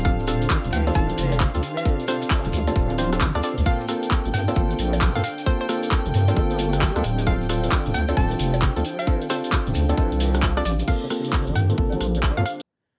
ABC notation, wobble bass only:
X:1
M:4/4
L:1/16
Q:"Swing 16ths" 1/4=133
K:Gm
V:1 name="Wobble bass" clef=bass
D,,,4 z D,,, D,, z D,,, z F,,,3 D,, z2 | z4 z D,,, D,, z D,,,4 A,,, D,, z D,, | z4 z G,,, G,, z G,,, z B,,,3 G,, z2 | z4 z G,,, G,, z G,,,4- G,,, D,, D,,,2- |
D,,,4 z D,,, D,, z D,,, z F,,,3 D,, z2 | z4 z D,,, D,, z2 C,,4- C,, A,,, z | z4 z G,,, G,, z G,,, z B,,,3 G,, z2 |]